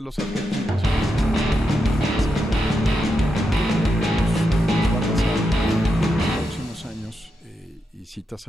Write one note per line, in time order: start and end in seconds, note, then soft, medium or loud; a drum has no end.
0.18 snare medium
0.35 snare medium
0.52 snare medium
0.69 mid tom loud
0.84 1.01 D1 medium
0.84 0.99 D2 medium
0.84 1.00 A2 medium
0.84 1.01 D3 loud
0.84 kick loud
0.84 open hi-hat medium
1.01 1.18 D1 medium
1.01 1.16 D2 medium
1.01 1.17 A2 medium
1.01 snare loud
1.18 1.50 D1 medium
1.18 1.33 D2 medium
1.18 1.34 A2 medium
1.18 kick loud
1.18 open hi-hat medium
1.35 1.50 D2 medium
1.35 1.51 A2 loud
1.35 1.52 D3 loud
1.35 snare loud
1.51 1.68 D1 medium
1.51 1.67 D2 medium
1.51 1.67 A2 medium
1.51 kick loud
1.51 open hi-hat medium
1.68 1.84 D1 medium
1.68 1.83 D2 medium
1.68 1.83 A2 medium
1.68 snare loud
1.85 2.17 D1 medium
1.85 2.00 D2 medium
1.85 2.00 A2 medium
1.85 kick loud
1.85 open hi-hat medium
2.01 2.17 D2 medium
2.01 2.18 A2 medium
2.01 2.18 D3 medium
2.01 snare loud
2.19 2.50 D1 medium
2.19 2.34 D2 medium
2.19 2.34 A2 medium
2.19 kick loud
2.19 open hi-hat medium
2.36 2.51 D2 medium
2.36 2.51 A2 medium
2.36 snare loud
2.52 2.84 D1 medium
2.52 2.69 D2 medium
2.52 2.69 A2 medium
2.52 2.69 D3 loud
2.52 kick loud
2.52 open hi-hat medium
2.70 2.85 D2 medium
2.70 2.85 A2 medium
2.70 snare loud
2.86 3.01 A1 medium
2.86 3.01 D2 medium
2.86 3.02 A2 medium
2.86 3.02 D3 medium
2.86 kick loud
2.86 open hi-hat medium
3.03 3.18 D2 medium
3.03 3.17 D2 medium
3.03 3.18 A2 medium
3.03 snare loud
3.19 3.35 D1 medium
3.19 3.34 D2 medium
3.19 3.34 A2 medium
3.19 kick loud
3.19 open hi-hat medium
3.36 3.51 F#1 medium
3.36 3.51 D2 medium
3.36 3.51 A2 medium
3.36 snare loud
3.52 3.67 A1 loud
3.52 3.68 A2 medium
3.52 3.68 E3 loud
3.52 3.69 A3 loud
3.52 kick loud
3.52 open hi-hat medium
3.68 3.84 A1 medium
3.68 3.84 A2 medium
3.68 3.84 E3 medium
3.68 snare loud
3.85 4.17 A1 medium
3.85 4.00 A2 medium
3.85 4.01 E3 medium
3.85 kick loud
3.85 open hi-hat medium
4.02 4.17 A2 medium
4.02 4.17 E3 loud
4.02 4.18 A3 loud
4.02 snare loud
4.18 4.34 A1 medium
4.18 4.33 A2 medium
4.18 4.33 E3 medium
4.18 kick loud
4.18 open hi-hat medium
4.34 4.51 A1 medium
4.34 4.50 A2 medium
4.34 4.50 E3 medium
4.34 snare loud
4.51 4.83 A1 medium
4.51 4.67 A2 medium
4.51 4.67 E3 medium
4.51 kick loud
4.51 open hi-hat medium
4.68 4.83 A2 medium
4.68 4.83 E3 loud
4.68 4.85 A3 loud
4.68 snare loud
4.84 5.17 A1 medium
4.84 5.00 A2 medium
4.84 5.00 E3 medium
4.84 kick loud
4.84 open hi-hat medium
5.02 5.17 A2 medium
5.02 5.18 E3 medium
5.02 snare loud
5.18 5.50 A1 medium
5.18 5.34 A2 medium
5.18 5.35 E3 medium
5.18 5.35 A3 loud
5.18 kick loud
5.18 open hi-hat medium
5.36 5.51 A2 medium
5.36 5.51 E3 medium
5.36 snare loud
5.52 5.67 E1 medium
5.52 5.68 A2 medium
5.52 5.69 E3 medium
5.52 5.69 A3 medium
5.52 kick loud
5.52 open hi-hat medium
5.68 5.84 A2 medium
5.68 5.85 E3 medium
5.68 snare loud
5.85 6.01 A1 medium
5.85 6.01 A2 medium
5.85 6.01 E3 medium
5.85 kick loud
5.85 open hi-hat medium
6.02 6.18 C#2 medium
6.02 6.18 A2 medium
6.02 6.18 E3 medium
6.02 snare loud
6.18 6.34 D1 loud
6.18 6.33 D2 medium
6.18 6.33 A2 loud
6.18 6.34 D3 loud
6.18 6.34 A3 loud
6.18 6.34 F#4 loud
6.18 snare loud
6.18 floor tom medium
6.18 open hi-hat medium